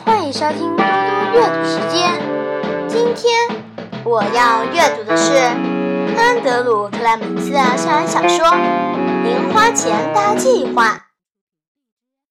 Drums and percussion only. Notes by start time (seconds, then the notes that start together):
0.06 kick, snare, hi-hat pedal
0.35 snare
0.49 brush sweep, kick, snare
0.77 snare, ride
0.92 hi-hat pedal
1.20 snare
1.35 brush sweep, kick, snare
1.77 kick, snare, hi-hat pedal
2.06 snare
2.19 brush sweep, kick, snare
2.62 kick, snare, hi-hat pedal
2.91 snare
3.05 brush sweep, kick, snare
3.49 kick, snare, hi-hat pedal
3.78 kick, snare
3.92 brush sweep, kick, snare
4.20 snare, ride
4.35 hi-hat pedal
4.63 kick, snare
4.78 brush sweep, kick, snare
5.20 kick, snare, hi-hat pedal
5.50 snare
5.64 brush sweep, kick, snare
6.06 kick, snare, hi-hat pedal
6.36 snare
6.50 brush sweep, kick, snare
6.92 kick, snare, hi-hat pedal
7.21 snare
7.36 brush sweep, kick, snare
7.63 snare, ride
7.78 hi-hat pedal
7.93 snare
8.07 snare
8.22 brush sweep, kick, snare
8.63 kick, snare, hi-hat pedal
8.93 snare
9.07 brush sweep, kick, snare
9.36 snare
9.50 kick, snare, hi-hat pedal
9.78 snare
9.93 brush sweep, kick, snare
10.35 kick, snare, hi-hat pedal
10.65 snare
10.79 brush sweep, kick, snare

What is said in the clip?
欢迎收听嘟嘟阅读时间。今天我要阅读的是安德鲁·克莱门斯的校园小说《零花钱大计划》